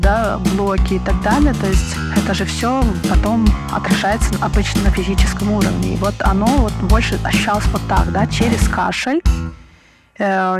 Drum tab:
CC |----------------|x---------------|----------------|----------------|
RD |x-x-x-x-x-x-x---|--x-x-x-x-x-x-x-|x-x-x-x-x-x-x-x-|x-x-x-x-x-x-x-x-|
SD |-o--o------oo-oo|----o-----ooo---|----o-----o-o---|----o--o----o---|
T1 |----------------|----------------|----------------|----------------|
BD |o------o--o--o--|o---------o--o--|o------o--o--o--|o---------o--o--|

CC |----------------|------x---------|
RD |x-x-x-x-x-x-----|----------------|
SD |--o-o--o--o---oo|o---------------|
T1 |------------o---|----------------|
BD |o------o--o-----|o-----o---------|